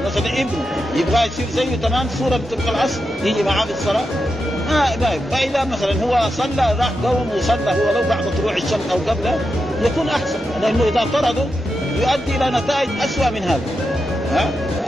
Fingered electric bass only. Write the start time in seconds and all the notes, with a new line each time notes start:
0.03 D#2
0.17 B1
0.63 muted fingered electric bass stroke
0.76 D#2
1.07 D#2
1.53 D#3
1.66 D#2
1.84 D#2
2.13 C#3
2.58 D#2
2.88 D#3
3.19 G#2
4.39 muted fingered electric bass stroke
4.54 D#2
4.70 muted fingered electric bass stroke
4.85 D#2
5.00 C#2
5.47 muted fingered electric bass stroke
5.59 D#2
5.90 D#2
6.37 D#3
6.50 D#2
6.67 D#2
6.97 A#2
7.42 D#2
7.71 D#3
8.01 F2
9.23 muted fingered electric bass stroke
9.40 D#2
9.70 D#2
9.84 B1
10.31 muted fingered electric bass stroke
10.44 D#2
10.74 D#2
11.20 D#3
11.35 D#2
11.51 D#2
11.81 C#3
12.26 D#2
12.55 D#3
12.86 G#2
14.08 muted fingered electric bass stroke
14.24 D#2
14.55 D#2
14.69 C#2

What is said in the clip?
مثلا ابنه يبغى يصير زيه تمام؟ صورة بتبقى العصر يجي معاه في الصلاة. ما ما فإذا مثلا هو صلى راح قوم وصلى هو لو بعد طلوع الشمس أو قبله يكون أحسن. لأنه إذا طرده يؤدي إلى نتائج اسوء من هذا. ها؟